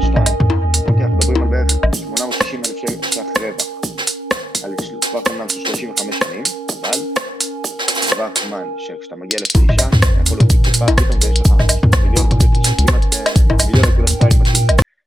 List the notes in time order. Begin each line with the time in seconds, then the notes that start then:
Already playing: C#4 A#4 D#5 G#5
0.02 A#1
0.16 mid tom, low woodblock
0.26 open hi-hat, low woodblock
0.40 F2, mid tom
0.50 cowbell
0.64 D#2
0.74 open hi-hat
0.88 A#2, mid tom
1.12 D#2
1.21 C#2, open hi-hat
1.35 cowbell
1.69 open hi-hat
1.83 A#1, low woodblock
1.93 kick, shaker
2.17 open hi-hat, shaker
2.31 snare
2.40 kick, cross-stick, snare, shaker
2.64 open hi-hat, shaker
2.87 kick, shaker
3.02 snare
3.12 open hi-hat, shaker
3.36 kick, cross-stick, snare, shaker
3.59 open hi-hat, shaker
3.83 kick, shaker
3.98 snare
4.07 open hi-hat, shaker
4.31 kick, cross-stick, snare, shaker
4.55 kick, open hi-hat, shaker
4.78 kick, shaker
5.02 snare, open hi-hat, shaker
5.16 closed hi-hat
5.26 kick, cross-stick, snare, shaker
5.49 open hi-hat, shaker
5.65 snare
5.74 kick, shaker
5.97 open hi-hat, shaker
6.11 snare
6.21 kick, cross-stick, snare, shaker
6.45 open hi-hat, shaker
6.69 kick, shaker
6.83 snare
6.93 open hi-hat, shaker
7.16 kick, cross-stick, snare, shaker
7.40 open hi-hat, shaker
7.64 kick, shaker
7.79 snare
7.88 snare, open hi-hat, shaker
7.95 snare, shaker
8.02 snare, open hi-hat, shaker
8.07 snare, shaker
8.12 kick, cross-stick, snare
8.36 kick, snare, open hi-hat, shaker
9.31 closed hi-hat
9.38 closed hi-hat
9.45 closed hi-hat
9.50 closed hi-hat
9.55 A#1 C#4, kick, closed hi-hat, cowbell, shaker
9.69 mid tom, low woodblock
9.75 A#4, open hi-hat, low woodblock, shaker
9.92 F2 G#5, snare, mid tom
10.02 kick, cross-stick, snare, closed hi-hat, shaker
10.16 D#2
10.26 open hi-hat, shaker
10.40 A#2, closed hi-hat, mid tom
10.50 kick, closed hi-hat, shaker
10.64 snare, closed hi-hat
10.74 open hi-hat, shaker
10.88 G#1, closed hi-hat, cowbell, low woodblock
10.98 kick, cross-stick, snare, closed hi-hat, shaker
11.12 A#1, closed hi-hat
11.21 open hi-hat, shaker
11.36 closed hi-hat
11.45 A#1, kick, closed hi-hat, shaker
11.59 snare, mid tom, low woodblock
11.69 open hi-hat, low woodblock, shaker
11.83 F2, mid tom
11.93 kick, cross-stick, snare, closed hi-hat, shaker
12.07 D#2
12.16 kick, open hi-hat, cowbell, shaker
12.31 A#2, closed hi-hat, mid tom
12.40 kick, closed hi-hat, shaker
12.55 closed hi-hat
12.64 snare, open hi-hat, shaker
12.78 C#2, closed hi-hat
12.88 kick, cross-stick, snare, closed hi-hat, shaker
13.02 closed hi-hat
13.12 open hi-hat, shaker
13.26 snare, closed hi-hat, low woodblock
13.36 A#1, kick, closed hi-hat, shaker
13.50 mid tom, cowbell, low woodblock
13.59 open hi-hat, low woodblock, shaker
13.73 F2 G5, snare, mid tom
13.83 kick, cross-stick, snare, closed hi-hat, shaker
13.97 D#2
14.07 open hi-hat, shaker
14.21 A#2, closed hi-hat, mid tom
14.31 kick, closed hi-hat, shaker
14.45 snare, closed hi-hat
14.55 open hi-hat, shaker
14.69 G#1, closed hi-hat, low woodblock
14.79 kick, cross-stick, snare, closed hi-hat, cowbell, shaker